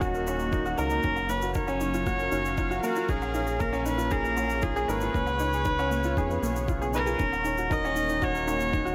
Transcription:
Already playing: D#1 D#3 A#3 C#4 D#4 F#4 A#4 C#5
0.00 D#4 F#4, kick, shaker
0.14 A#4, shaker
0.26 C#4 D#4, low woodblock, shaker
0.39 shaker
0.52 A#3 D#4, kick, shaker
0.65 F#4, shaker
0.77 C#2 D#4 A#4, shaker
0.90 D#4, shaker
1.03 F#1 F#3 C#4 D#4, kick, shaker
1.09 C#4
1.16 low woodblock, shaker
1.29 A#3 C#4 B4, shaker
1.41 F#4 F5, shaker
1.54 D#4 A#4 C#5, kick, shaker
1.67 C#4, low woodblock, shaker
1.80 D#4, shaker
1.94 F4 A#4, shaker
2.06 A#3 F#4, kick, shaker
2.19 A#4, shaker
2.32 F#1 C#4 D#4, shaker
2.45 shaker
2.58 D#4 F4, kick, shaker
2.71 F#4, shaker
2.83 A#3 F#4 A#4, shaker
2.96 F4, shaker
3.09 A#1 A#2 C#4 D#4 G#4, kick, shaker
3.22 low woodblock, shaker
3.28 A#3
3.34 C#4 D#4, shaker
3.47 G#4, shaker
3.60 A#3 A#4, kick, shaker
3.73 C#4, low woodblock, shaker
3.86 D#4 G#4 B4, shaker
3.98 F4 C#5, shaker
4.11 D#4 G#4 A#4, kick, shaker
4.24 A#4, shaker
4.37 A#3 C#4, low woodblock, shaker
4.50 shaker
4.62 D#4 F4 G#4, kick, shaker
4.76 G#4, shaker
4.88 G#1 D#4 A#4 B4, shaker
5.01 F4, shaker
5.14 C#2 C#3 A#3 C#4, kick, shaker
5.26 low woodblock, shaker
5.39 C#4 D#4, shaker
5.53 B3 F4 G#4, shaker
5.65 D#4 B4, kick, shaker
5.79 C#4, low woodblock, shaker
5.91 A#3, shaker
6.03 F4, shaker
6.17 F2 D#4 G#4, kick, shaker
6.30 B4, shaker
6.43 B1 A#3 C#4, shaker
6.56 shaker
6.68 F4, kick, shaker
6.82 G#4, shaker
6.93 D#4 A#4 B4, shaker
7.06 F4 G#4, shaker
7.19 D#1 D#3 C#4 D#4, kick, shaker
7.32 low woodblock, shaker
7.38 A#3
7.44 C#4 D#4, shaker
7.58 F#4, shaker
7.70 D#4 A#4 D#5, kick, shaker
7.79 F#4
7.84 C#4, low woodblock, shaker
7.96 D#4, shaker
8.09 D#4, shaker
8.22 D#4 F#4 C#5, kick, shaker
8.35 A#4, shaker
8.47 C#4 D#4, low woodblock, shaker
8.60 shaker
8.73 D#4, kick, shaker
8.85 F#4, shaker

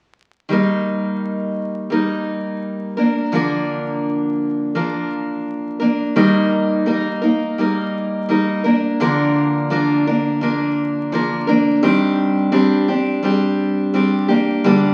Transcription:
0.49 D#3 G3 A#3 D#4 A#4
1.90 G3 A#3 D#4 A#4
2.97 A#3 D4 A#4
3.32 D3 F3 A#3 D4 A#4
4.75 F3 A#3 D4 A#4
5.80 A#3 D4 A#4
6.16 D#3 G3 A#3 D#4 A#4
6.86 G3 A#3 D#4 A#4
7.22 A#3 D#4 A#4
7.58 G3 A#3 D#4 A#4
8.29 G3 A#3 D#4 A#4
8.64 A#3 D4 A#4
9.00 D3 F3 A#3 D4 A#4
9.70 F3 A#3 D4 A#4
10.07 A#3 D4 A#4
10.41 F3 A#3 D4 A#4
11.12 F3 A#3 D4 A#4
11.47 A#3 D4 A#4
11.83 D#3 G3 C4 D4 G4
12.52 G3 C4 D4 G4
12.88 C4 D4 G4
13.23 G3 C4 D4 G4
13.94 G3 C4 D4 G4
14.28 A#3 D4 G4
14.64 D3 G3 A#3 D4 G4

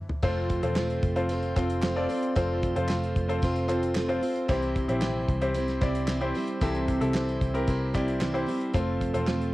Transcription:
0.10 floor tom
0.23 F1 F3 A3 C4 F4 A4 C5, kick, crash
0.50 kick, closed hi-hat
0.63 E1 C4 F4 A4 C5, closed hi-hat
0.76 F3 A3 C4 F4 C5, snare, clap
0.90 closed hi-hat
1.03 F1, kick, closed hi-hat
1.16 C4 F4 A4 C5, closed hi-hat
1.29 A3 C4 F4 C5, closed hi-hat
1.43 closed hi-hat
1.56 F1 C4 F4 A4 C5, kick, clap, closed hi-hat
1.70 closed hi-hat
1.82 F3 A3 C4 F4 C5, snare, clap
1.96 C4 F4 A4 D5
2.09 C4 F4 C5, open hi-hat
2.23 closed hi-hat
2.35 F1 F3 A3 C4 F4 A4 C5, kick, closed hi-hat
2.63 kick, closed hi-hat
2.75 F1 C4 F4 A4 C5, closed hi-hat
2.88 F3 A3 C4 F4 C5, snare, clap
3.03 closed hi-hat
3.16 F1, kick, closed hi-hat
3.28 C4 F4 A4 C5, closed hi-hat
3.42 F1 A3 C4 F4 C5, kick, closed hi-hat
3.56 closed hi-hat
3.68 C4 F4 A4 C5, clap, closed hi-hat
3.83 closed hi-hat
3.95 F3 A3 C4 F4 C5, snare, clap
4.08 C4 F4 A4 C5, closed hi-hat
4.21 C4 F4 C5, open hi-hat
4.36 closed hi-hat
4.48 C2 C3 E3 G3 C4 E4 G4 C5, kick, closed hi-hat
4.62 closed hi-hat
4.76 kick, closed hi-hat
4.88 A#1 C4 E4 G4 C5, closed hi-hat
5.01 C3 E3 G3 C4 E4 C5, snare, clap
5.28 C2, kick, closed hi-hat
5.41 C4 E4 G4 C5, closed hi-hat
5.54 G3 C4 E4 C5, closed hi-hat
5.68 snare, closed hi-hat
5.81 C2 G3 C4 E4 G4 C5 D5, kick, clap, closed hi-hat
5.95 closed hi-hat
6.08 C3 E3 G3 C4 E4 C5, snare, clap
6.21 C4 E4 G4 C5, closed hi-hat
6.34 G3 C4 E4 C5, open hi-hat
6.48 closed hi-hat
6.61 C2 C3 E3 G3 C4 E4 G4 A4 C5, kick, closed hi-hat
6.75 closed hi-hat
6.88 kick, closed hi-hat
7.00 C2 C4 E4 G4 A4, closed hi-hat
7.14 C3 E3 G3 C4 E4 C5, snare, clap
7.29 closed hi-hat
7.41 C2, kick, closed hi-hat
7.54 C4 E4 G4 A#4, closed hi-hat
7.67 C2 G3 C4 E4 C5, kick, closed hi-hat
7.94 G3 C4 E4 G4 C5 D5, kick, clap, closed hi-hat
8.08 closed hi-hat
8.20 C3 E3 G3 C4 E4 C5, snare, clap
8.34 C4 E4 G4 C5, closed hi-hat
8.46 G3 C4 E4 C5, open hi-hat
8.61 closed hi-hat
8.73 F1 F3 A3 C4 F4 A4 C5, kick, closed hi-hat
9.01 kick, closed hi-hat
9.14 E1 C4 F4 A4 C5, closed hi-hat
9.27 F3 A3 C4 F4 C5, snare, clap
9.42 closed hi-hat

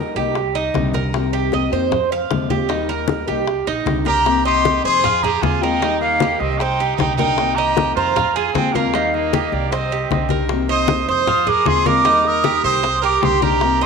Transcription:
Already playing: G3 A#3 D#4 A#4
0.00 G4
0.16 C2 G3 A#3 D#4 G4, high bongo, high conga
0.35 muted nylon-string guitar stroke, high bongo, high conga
0.55 D#4, high bongo, high conga
0.74 C2 C3 D#3 G3 D4 G4, high bongo, low bongo, high conga
0.94 G3 D4 G4 A#4, high bongo, high conga
1.13 C3 D#3 A#3 C4 G4, high bongo, high conga
1.33 G4, high conga
1.52 D#3 A#3 C4 G4 D#5, high bongo, high conga
1.71 F2 D#3 A#3 C4 G4 C5
1.91 muted nylon-string guitar stroke, high bongo, high conga, low conga
2.12 F5, high conga
2.30 D#2 C3 F3 G#3 C4 F4, high bongo, low bongo, high conga
2.50 G#3 C4 F4 G4, high conga
2.69 D#3 G3 A#3 D#4 G4, high bongo, high conga
2.89 A#4, high conga
3.08 G3 A#3 D#4 G4, high bongo, high conga
3.27 C2 G3 A#3 D#4 G4, high bongo, high conga
3.47 muted nylon-string guitar stroke, high bongo, high conga
3.67 A#1 D#4, high bongo, high conga
3.85 C2 C3 D#3 G3 D4 G4, high bongo, low bongo, high conga
4.05 G3 D4 G4 A#4 A#5, high bongo, high conga
4.24 C3 D#3 A#3 C4 G4, high bongo, high conga
4.45 G4 D#5 C6, high conga
4.65 high bongo, high conga
4.84 F2 G#4 C5 C6, high conga
5.03 F4, muted nylon-string guitar stroke, high bongo, high conga, low conga
5.22 G4 G#4 A#5, high conga, low conga
5.42 D#2 F3 G#3 C4 F4 G#5, high bongo, low bongo, high conga
5.61 F3 G#3 C4 D#4 F4 A#4 G5
5.80 D#3 G3 A#3 D#4 G4, high bongo, high conga
6.00 A#3 F5, high bongo, high conga
6.20 G4, high bongo, high conga
6.39 C2 C4 D#5, high bongo, high conga
6.58 D#4 C5 G5, muted nylon-string guitar stroke, high bongo, high conga
6.80 G4, high conga
6.97 C2 D#3 G3 D4 D#4 G4 G5, high bongo, low bongo, high conga
7.16 D4 D#4 G4 A#4 G5, high bongo, high conga
7.20 D#3 G3
7.37 C3 D#3 A#3 C4 G4, high bongo, high conga
7.55 G4 D#5 A#5, high conga
7.77 high bongo, high conga
7.95 F2 F4 C5 A#5, high conga
8.16 F4, muted nylon-string guitar stroke, high bongo, high conga, low conga
8.34 F4 G#4 G#5, high conga
8.53 D#2 F3 G#3 C4 F4 G5, high bongo, low bongo, high conga
8.72 F3 G#3 A#3 C4 F4 A#4 F5, high conga
8.93 D#3 G3 A#3 D#4 G4, high bongo, high conga
9.11 A#3 D#5, high bongo, high conga
9.33 G4, high bongo, high conga
9.51 C2 A#3 D5, high bongo, high conga
9.71 C4 C5 D#5, muted nylon-string guitar stroke, high bongo, high conga
9.91 G4, high conga
10.10 C2 D#3 G3 C4 D4 G4 D#5, high bongo, low bongo, high conga
10.29 D#3 G3 D4 G4 A#4, high bongo, high conga
10.48 C3 D#3 A#3 C4 G4, high bongo, high conga
10.68 C5 D#5 D#6, high conga
10.88 high bongo, high conga
11.08 F2 C5 D#6, high conga
11.27 F4, muted nylon-string guitar stroke, high bongo, high conga, low conga
11.47 G#4 A#4 D6, high conga, low conga
11.65 D#2 F3 G#3 C4 F4 G#4 C6, high bongo, low bongo, high conga
11.85 F3 G#3 C4 F4 A#4 D6, high conga
12.04 D#3 G3 A#3 D#4 G4, high bongo, high conga
12.24 A#4 D#6, high bongo, high conga
12.44 G4, high bongo, high conga
12.63 C2 C5 D#6, high bongo, high conga
12.83 C5, muted nylon-string guitar stroke, high bongo, high conga
13.01 G4 A#4 D6, high conga
13.22 C2 D#3 G3 D4 G4 C6, high bongo, low bongo, high conga
13.41 D#3 G3 D4 G4 A#4 A#5, high bongo, high conga
13.60 C3 D#3 A#3 C4 G4, high bongo, high conga
13.81 G4 D#5 C6, high conga

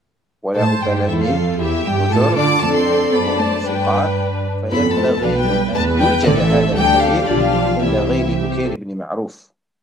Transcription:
0.55 A2 A3 A4 C5 A5
0.82 G2 G3 G4 G5
1.07 E2 E3 E4 A4 E5
1.21 F2 F3 F4 F5
1.59 E2 E3 E4 G4 E5
1.85 G2 G3 G4 G5
2.11 A2 A3 F4 A4 A5
2.36 D3 D4 D5 D6
2.61 F2 A3 D4 A4 D5 A5
2.74 C4 C6
3.12 F#2 B3 D4 C5 D5 B5
3.39 A3 A5
3.66 G2 G3 D4 B4 G5
4.71 F2 B3 E4 A4 C5 B5
4.97 A3 E4 C5 A5
5.23 B1 F3 D4 B4 F5
5.36 G3 G5
5.50 D4 B4
5.74 E2 A3 D4 B4 A5
6.00 G3 D4 B4 G5
6.25 A1 D3 C4 A4 D5
6.37 E3 E5
6.50 C4 A4
6.75 D2 G3 D4 G4 A4 G5
7.01 F3 F5
7.27 B1 D3 D4 F4 G4 D5
7.41 F3 F5
7.81 C2 E3 C4 E4 G4 E5
8.37 G4
8.65 A4

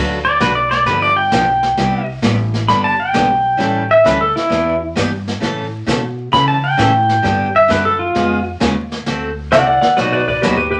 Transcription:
Already playing: D2 D3 F#3 A3 D4 F#4 B4
0.25 D5
0.40 B1 D3 F#3 A3 D4 F#4 B4, snare, hi-hat pedal
0.55 D5
0.71 D5, snare
0.86 G1 D3 F3 B3 D4 G4 B4, brush sweep, snare
1.02 D5
1.16 G5
1.31 B1 D3 F3 B3 D4 G4, snare, hi-hat pedal
1.63 snare
1.77 C2 C3 G3 B3 E4 G4, brush sweep, snare
2.22 A1 C3 G3 B3 E4 G4, snare, hi-hat pedal
2.54 snare
2.68 G1 D3 G3 B3 D4 G4 B5, brush sweep, snare
2.84 A5
3.00 G5
3.13 B1 D3 G3 B3 D4 G4, snare, hi-hat pedal
3.57 A1 E3 G3 C#4 E4 A4, brush sweep, snare
3.91 E5
4.04 D2 E3 G3 C#4 E4 A4 B4, snare, hi-hat pedal
4.21 A4
4.36 E4, muted upright bass stroke, snare
4.49 E2 E3 B3 D4 G4, brush sweep, snare
4.96 G2 E3 B3 D4 G4, snare, hi-hat pedal
5.28 snare
5.40 A2 C#3 E3 A3 C#4 A4, brush sweep, snare
5.86 B2 C#3 E3 A3 C#4 A4, snare, hi-hat pedal
6.32 C#3 E3 A3 C#4 A4 B5, brush sweep, snare
6.48 A5
6.64 G5
6.77 A2 C#3 E3 A3 C#4 A4, snare, hi-hat pedal
7.09 snare
7.22 G2 D3 G3 B3 D4 G4, brush sweep, snare
7.56 E5
7.68 F#2 D3 G3 B3 D4 G4 B4, snare, hi-hat pedal
7.85 A4
7.99 F4
8.15 F2 C#3 G#3 B3 F4 G#4, brush sweep, snare
8.60 D#2 C#3 G#3 B3 F4 G#4, snare, hi-hat pedal
8.92 snare
9.06 D2 D3 A3 C4 F#4 A4, brush sweep, snare
9.52 C2 D3 A3 C4 F#4 A4 D5 F#5, snare, hi-hat pedal
9.67 D5 F#5
9.81 D5 F#5, muted upright bass stroke, snare
9.96 B1 B2 F#3 B3 D#4 F#4 B4 D5, brush sweep, snare
10.12 B4 D5
10.28 B4 D5, kick
10.42 D#2 B2 F#3 B3 D#4 F#4 G4 B4, snare, hi-hat pedal
10.56 G4 B4
10.71 G4 B4

